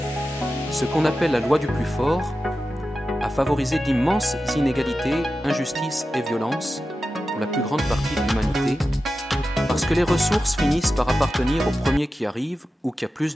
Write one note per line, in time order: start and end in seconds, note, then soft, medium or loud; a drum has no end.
0.00 1.65 C#2 medium
0.00 1.67 C#3 medium
0.00 1.67 G#3 medium
0.00 0.12 B3 medium
0.00 1.67 B3 medium
0.00 0.12 E4 medium
0.00 1.67 E4 medium
0.00 0.09 G#4 medium
0.00 0.12 C#5 medium
0.00 0.15 E5 medium
0.00 0.13 F#5 medium
0.00 downlifter medium
0.16 0.43 G#4 medium
0.16 0.27 E5 medium
0.16 0.35 G#5 medium
0.41 0.80 B3 medium
0.41 0.81 E4 medium
0.41 0.67 F#4 medium
0.41 0.81 C#5 medium
0.41 0.53 E5 medium
0.41 0.51 F#5 medium
0.54 0.66 C#4 medium
0.67 0.78 E3 medium
0.67 1.39 G#4 medium
0.80 0.91 G#4 medium
0.92 1.04 E5 medium
0.92 1.12 G#5 medium
1.05 1.44 B3 medium
1.05 1.44 E4 medium
1.05 1.44 C#5 medium
1.05 1.16 E5 medium
1.18 1.27 G#5 medium
1.43 1.53 E5 medium
1.68 3.43 G#1 medium
1.68 1.80 F#3 medium
1.68 2.15 G#3 medium
1.68 3.45 G#3 medium
1.68 5.46 D#4 medium
1.68 2.16 F#4 medium
1.68 3.45 F#4 medium
1.68 3.45 B4 medium
1.68 2.16 B4 medium
1.68 1.88 G#5 loud
1.94 2.05 F#5 medium
2.07 2.16 F#5 medium
2.07 2.18 F#5 medium
2.19 2.31 F#5 medium
2.19 2.39 G#5 medium
2.45 2.84 G#3 medium
2.45 2.84 F#4 medium
2.45 2.84 B4 medium
2.45 2.54 F#5 medium
2.45 2.56 F#5 medium
2.58 2.69 D#4 medium
2.70 2.82 F#3 medium
2.83 2.94 G#4 medium
2.96 3.07 F#5 medium
2.96 3.15 G#5 medium
3.08 3.47 G#3 medium
3.08 3.47 F#4 medium
3.08 3.47 B4 medium
3.08 3.20 F#5 medium
3.21 3.31 G#5 medium
3.46 5.46 B1 medium
3.46 4.28 B3 medium
3.46 5.48 B3 medium
3.46 7.75 C#4 medium
3.46 4.28 D#4 medium
3.46 4.28 C#5 medium
3.46 3.56 D#5 medium
3.72 3.83 D#3 medium
3.72 4.12 C#5 loud
3.72 3.91 G#5 loud
3.97 4.09 D#5 medium
4.10 4.23 B4 medium
4.10 4.22 D#5 medium
4.10 4.20 F#5 medium
4.23 4.75 B4 medium
4.23 4.34 D#5 medium
4.23 4.42 G#5 medium
4.48 4.87 B3 medium
4.48 4.87 D#4 medium
4.48 4.88 C#5 medium
4.48 4.60 D#5 loud
4.48 4.58 F#5 medium
4.61 4.72 C#4 medium
4.74 4.85 D#3 medium
4.74 5.01 A#4 medium
4.87 4.98 F#4 medium
4.99 5.50 B4 medium
4.99 5.11 D#5 medium
4.99 5.19 G#5 medium
5.12 5.50 B3 medium
5.12 5.49 D#4 medium
5.12 5.49 C#5 medium
5.12 5.23 D#5 medium
5.25 5.34 G#5 medium
5.50 7.77 D#3 medium
5.50 6.31 F#3 medium
5.50 7.77 A#3 medium
5.50 6.31 D#4 medium
5.50 7.77 F#4 medium
5.50 6.32 C#5 medium
5.50 5.60 D#5 medium
5.75 5.87 D#3 medium
5.75 5.95 A#5 loud
5.75 swell medium
6.01 6.12 D#5 medium
6.14 6.25 D#5 loud
6.14 6.23 G#5 medium
6.26 6.38 D#5 medium
6.26 6.46 A#5 medium
6.52 6.91 F#3 medium
6.52 6.91 D#4 medium
6.52 6.91 C#5 medium
6.52 6.63 D#5 loud
6.52 6.61 G#5 medium
6.65 6.76 C#4 medium
6.77 6.89 D#3 medium
6.90 7.01 F#4 medium
7.03 7.14 D#5 medium
7.03 7.22 A#5 medium
7.15 7.54 F#3 medium
7.15 7.54 D#4 medium
7.15 7.54 C#5 medium
7.15 7.27 D#5 medium
7.28 7.38 A#5 medium
7.53 7.63 F#5 medium
7.78 8.07 C#2 loud
7.78 8.02 G#3 medium
7.78 7.94 C#4 loud
7.78 8.02 C#4 medium
7.78 8.02 E4 medium
7.78 7.95 E4 loud
7.78 8.02 B4 medium
7.78 7.95 B4 loud
7.78 7.98 G#5 loud
7.78 kick loud
7.78 crash loud
7.78 impact medium
7.78 shaker medium
7.92 closed hi-hat medium
7.92 shaker medium
8.04 8.16 C#4 medium
8.04 8.16 E4 medium
8.04 8.15 B4 medium
8.04 open hi-hat medium
8.04 shaker medium
8.17 8.26 C#2 medium
8.17 8.79 G#3 medium
8.17 8.79 C#4 medium
8.17 8.28 C#4 medium
8.17 8.79 E4 medium
8.17 8.29 E4 medium
8.17 8.29 B4 medium
8.17 8.80 B4 medium
8.17 8.27 F#5 medium
8.17 closed hi-hat medium
8.17 shaker medium
8.29 8.49 G#5 medium
8.29 kick loud
8.29 clap loud
8.29 shaker medium
8.42 8.52 C#2 loud
8.42 muted clean electric guitar stroke soft
8.42 closed hi-hat medium
8.42 shaker medium
8.54 8.74 C#3 loud
8.54 8.70 C#4 medium
8.54 8.67 E4 medium
8.54 8.66 B4 medium
8.54 8.65 F#5 medium
8.54 open hi-hat medium
8.54 shaker medium
8.67 muted clean electric guitar stroke medium
8.67 closed hi-hat medium
8.67 shaker medium
8.80 8.99 C#2 loud
8.80 muted clean electric guitar stroke soft
8.80 kick loud
8.80 shaker medium
8.93 muted clean electric guitar stroke medium
8.93 closed hi-hat soft
8.93 shaker medium
9.05 9.18 C#4 medium
9.05 9.18 E4 medium
9.05 9.17 B4 medium
9.05 9.25 G#5 medium
9.05 open hi-hat medium
9.05 shaker medium
9.18 9.30 C#4 medium
9.18 9.30 E4 medium
9.18 9.31 B4 medium
9.18 closed hi-hat medium
9.18 shaker medium
9.31 9.41 C#3 loud
9.31 9.41 G#5 medium
9.31 muted clean electric guitar stroke soft
9.31 kick loud
9.31 clap loud
9.31 shaker medium
9.43 9.55 C#4 medium
9.43 9.56 E4 medium
9.43 9.56 B4 medium
9.43 closed hi-hat medium
9.43 shaker soft
9.56 9.66 C#2 medium
9.56 9.64 G#3 medium
9.56 9.72 C#4 medium
9.56 9.65 C#4 medium
9.56 9.65 E4 medium
9.56 9.69 E4 medium
9.56 9.65 B4 medium
9.56 9.68 B4 loud
9.56 9.66 E5 medium
9.56 open hi-hat medium
9.56 shaker medium
9.69 9.79 D#2 medium
9.69 9.82 G#3 medium
9.69 9.82 C#4 medium
9.69 9.82 E4 medium
9.69 9.82 B4 medium
9.69 muted clean electric guitar stroke medium
9.69 closed hi-hat medium
9.69 shaker medium
9.82 10.01 G#1 loud
9.82 9.98 D#4 medium
9.82 9.98 F#4 medium
9.82 9.98 B4 loud
9.82 10.02 G#5 loud
9.82 kick loud
9.82 shaker medium
9.95 closed hi-hat medium
9.95 shaker medium
10.07 10.36 G#1 loud
10.07 10.54 G#3 medium
10.07 10.20 D#4 medium
10.07 10.54 D#4 medium
10.07 10.55 F#4 medium
10.07 10.20 F#4 medium
10.07 10.55 B4 medium
10.07 10.19 B4 medium
10.07 open hi-hat medium
10.07 shaker medium
10.20 10.31 D#4 medium
10.20 10.32 F#4 medium
10.20 10.32 B4 medium
10.20 10.30 F#5 medium
10.20 closed hi-hat medium
10.20 shaker medium
10.33 10.52 G#5 medium
10.33 muted clean electric guitar stroke soft
10.33 kick loud
10.33 clap loud
10.33 shaker medium
10.45 muted clean electric guitar stroke soft
10.45 closed hi-hat medium
10.45 shaker medium
10.58 10.77 F#1 medium
10.58 10.74 D#4 medium
10.58 10.71 F#4 loud
10.58 10.70 B4 loud
10.58 10.68 F#5 medium
10.58 open hi-hat medium
10.58 shaker medium
10.71 muted clean electric guitar stroke medium
10.71 closed hi-hat medium
10.71 shaker medium
10.84 11.46 G#3 medium
10.84 11.46 D#4 medium
10.84 11.46 F#4 medium
10.84 11.47 B4 loud
10.84 muted clean electric guitar stroke medium
10.84 kick loud
10.84 shaker medium
10.96 muted clean electric guitar stroke medium
10.96 closed hi-hat medium
10.96 shaker medium
11.09 11.28 G#1 medium
11.09 11.22 D#4 medium
11.09 11.21 F#4 loud
11.09 11.20 B4 loud
11.09 11.29 G#5 medium
11.09 open hi-hat medium
11.09 shaker medium
11.21 11.33 D#4 medium
11.21 11.34 F#4 medium
11.21 11.34 B4 medium
11.21 closed hi-hat medium
11.21 shaker medium
11.34 11.44 G#5 medium
11.34 muted clean electric guitar stroke soft
11.34 kick loud
11.34 clap loud
11.34 shaker medium
11.47 11.59 D#4 medium
11.47 11.60 F#4 medium
11.47 11.59 B4 medium
11.47 closed hi-hat soft
11.47 shaker soft
11.60 11.97 B1 loud
11.60 11.97 B3 medium
11.60 11.75 C#4 medium
11.60 11.97 D#4 medium
11.60 11.72 D#4 medium
11.60 11.97 F#4 medium
11.60 11.71 B4 loud
11.60 11.97 C#5 medium
11.60 11.70 D#5 medium
11.60 open hi-hat medium
11.60 shaker medium
11.73 muted clean electric guitar stroke medium
11.73 closed hi-hat medium
11.73 shaker medium
11.85 11.97 C#4 loud
11.85 11.97 D#4 medium
11.85 11.97 B4 loud
11.85 11.97 G#5 loud
11.85 kick loud
11.85 shaker medium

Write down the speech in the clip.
ce qu'on appelle la loi du plus fort a favorisé d'immenses inégalités, injustices et violences pour la plus grande partie de l'humanité, parce que les ressources finissent par appartenir au premier qui arrive ou qui a plus